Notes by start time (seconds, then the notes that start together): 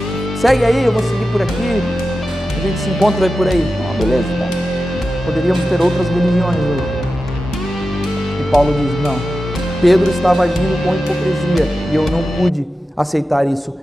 Already playing: G1 G2
0.00 A4
0.48 A#1 A#2, kick, ride
0.97 G4, ride
1.48 F1 F2 C5, kick, snare, ride
1.99 ride
2.23 D5, snare
2.49 D2 D3, kick, ride
3.00 D5, ride
3.49 G1 G2, kick, ride
4.00 F1 F2 C5, kick, ride
4.52 ride
5.01 C2 C3, kick, ride
5.53 snare
5.80 snare
6.02 A#1 A#2, high tom
6.28 high tom
6.53 mid tom
6.78 mid tom
7.03 C2 C3, floor tom
7.28 floor tom
7.53 G1 G2 G4, kick, ride
8.04 A4, ride
8.54 A#1 A#2, kick, ride
9.05 ride
9.54 F1 F2 C5, kick, snare, ride
10.06 ride
10.33 snare
10.55 D2 D3, kick, ride
11.06 ride
11.55 G1 G2 D5, kick, ride
12.06 F1 F2, kick, ride